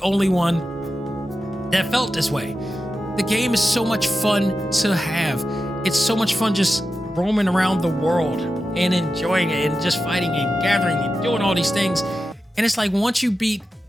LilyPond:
<<
  \new Staff \with { instrumentName = "Trumpet section" } { \time 6/8 \key cis \minor \tempo 4. = 49 gis'4. fis'8 e'4 | fis'8 gis'4 bis'4. | gis'4. fis'8 e'4 | gis'8 a'4 a'4. |
eis''4. dis''8 cis''4 | }
  \new Staff \with { instrumentName = "Flugelhorn" } { \time 6/8 \key cis \minor cis'4. e'4. | dis'2. | cis'4. e'4 r8 | cis'4. cis'4. |
cis'2. | }
  \new Staff \with { instrumentName = "Euphonium" } { \clef bass \time 6/8 \key cis \minor gis2. | gis4. fis8 fis8 gis8 | gis2~ gis8 r8 | b4. a4. |
g2. | }
  \new Staff \with { instrumentName = "Trombone" } { \clef bass \time 6/8 \key cis \minor e4. cis4. | dis4. dis4. | e2~ e8 r8 | e4. cis4. |
dis2. | }
  \new Staff \with { instrumentName = "Tuba" } { \clef bass \time 6/8 \key cis \minor cis,2. | bis,,2. | cis,4. b,,4 r8 | a,,2. |
ais,,2. | }
>>